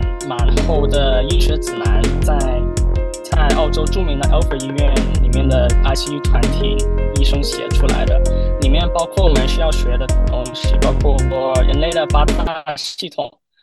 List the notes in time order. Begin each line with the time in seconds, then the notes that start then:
Already playing: D#4 F4 C5
0.02 kick
0.21 F4, closed hi-hat
0.39 F1, kick, closed hi-hat
0.48 cross-stick
0.57 D#4, snare, closed hi-hat
0.75 G#4
0.94 closed hi-hat
1.13 C5
1.30 F1 F4, kick, closed hi-hat
1.40 F4
1.49 kick
1.67 F4, closed hi-hat
1.77 F4
1.85 F1, kick, closed hi-hat
1.95 cross-stick
2.04 F4, snare, closed hi-hat
2.22 kick
2.40 D#4, closed hi-hat
2.77 F1, kick, closed hi-hat
2.96 C5, kick
3.14 closed hi-hat
3.32 F1, kick, closed hi-hat
3.41 cross-stick
3.50 F4, snare, closed hi-hat
3.87 F4, closed hi-hat
4.23 F1 D#4, kick, closed hi-hat
4.42 kick, closed hi-hat
4.51 cross-stick
4.60 closed hi-hat
4.69 cross-stick
4.78 F1 C5, kick, closed hi-hat
4.88 cross-stick
4.96 snare, closed hi-hat
5.15 kick, closed hi-hat
5.33 C2 F4, closed hi-hat
5.51 closed hi-hat
5.70 F1 F4, kick, closed hi-hat
5.88 kick
6.06 F4, closed hi-hat
6.25 F1, kick, closed hi-hat
6.34 cross-stick
6.43 D#4, snare, closed hi-hat
6.61 G#4
6.79 closed hi-hat
6.98 C5
7.16 F1, kick, closed hi-hat
7.34 kick
7.43 A#4
7.52 F4, closed hi-hat
7.71 F1, kick, closed hi-hat
7.80 cross-stick
7.89 F4, snare, closed hi-hat
8.07 C5, kick
8.26 D#4, closed hi-hat
8.62 F1, kick, closed hi-hat
8.80 C5, kick
8.99 closed hi-hat
9.17 F1, kick, closed hi-hat
9.27 cross-stick
9.36 F4, snare, closed hi-hat
9.72 F4, closed hi-hat
10.09 F1 D#4, kick, closed hi-hat
10.27 kick
10.46 closed hi-hat
10.64 F1 C5, kick, closed hi-hat
10.74 cross-stick
10.82 snare, closed hi-hat
11.01 kick
11.19 C2 F4, closed hi-hat
11.55 F1 F4, kick, closed hi-hat
11.74 kick
11.92 F4, closed hi-hat
12.10 F1, kick, closed hi-hat
12.20 cross-stick
12.28 D#4, snare, closed hi-hat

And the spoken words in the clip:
蛮厚的医学指南，在 在澳洲著名的 Alfred 医院里面的 ICU 团体医生写出来的，里面包括我们需要学的东西，包括人类的八大系统，